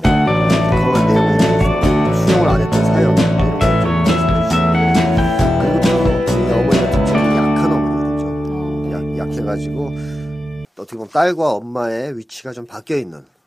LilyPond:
<<
  \new Staff \with { instrumentName = "Pedal steel guitar" } { \time 4/4 \key d \major \tempo 4 = 135 fis''8 d''4 b'4 a'4 d''8~ | d''4. r2 r8 | e''8 cis''8 e''4 e''8 fis''4 g''8~ | g''2. r4 |
d''1~ | d''1 | }
  \new Staff \with { instrumentName = "Clean electric guitar" } { \time 4/4 \key d \major d8 a8 d'8 fis'8 a8 d'8 a8 fis'8 | d8 a8 d'8 fis'8 a8 d'8 a8 fis'8 | a,8 a8 cis'8 e'8 a8 cis'8 a8 e'8 | e,8 g8 b8 e'8 g8 b8 g8 e'8 |
<d a d' fis'>1~ | <d a d' fis'>1 | }
  \new Staff \with { instrumentName = "Steel-string acoustic guitar" } { \time 4/4 \key d \major <d a d' fis'>8 <a d' fis'>8 <d a d' fis'>8 <a d' fis'>8 <d a d' fis'>8 <a d' fis'>8 <d a d' fis'>4 | <d a d' fis'>8 <a d' fis'>8 <d a d' fis'>8 <a d' fis'>8 <d a d' fis'>8 <a d' fis'>8 <d a d' fis'>4 | <a, e a cis' e'>8 <a cis' e'>8 <a, e a cis' e'>8 <a cis' e'>8 <e a cis' e'>8 <a cis' e'>8 <a, e a cis' e'>4 | <e, b, e g b e'>8 <e g b e'>8 <e, b, e g b e'>8 <e g b e'>8 <e g b e'>8 <e g b e'>8 <e, b, e g b e'>4 |
<d a d' fis'>1~ | <d a d' fis'>1 | }
  \new Staff \with { instrumentName = "Picked electric bass" } { \clef bass \time 4/4 \key d \major d,8 a,,4. a,,2 | d,8 a,,4. a,,2 | a,,8 e,4. e,2 | e,,8 b,,4. b,,4 b,,8 cis,8 |
d,1~ | d,1 | }
  \new DrumStaff \with { instrumentName = "Drums" } \drummode { \time 4/4 <hh bd>4 <hh sn>8 bd8 hh4 <hh sn>8 bd8 | <hh bd>4 <hh sn>8 bd8 hh4 <hh sn>8 bd8 | <hh bd>4 <hh sn>8 bd8 hh4 <hh sn>8 bd8 | <hh bd>4 <hh sn>8 bd8 hh4 <hh sn>8 bd16 sn16 |
r4 r4 r4 r4 | r4 r4 r4 r4 | }
>>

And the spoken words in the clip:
네. 예, 이제 그 내용에 대해서 이제 수용을 안 했던 사연 뭐 이런 거 이제 말씀을 해주셨는데 그리고 또 이제 어머니가 특징이 약한 어머니거든요. 좀 어, 네. 약, 약해가지고 어떻게 보면 딸과 엄마의 위치가 좀 바뀌어 있는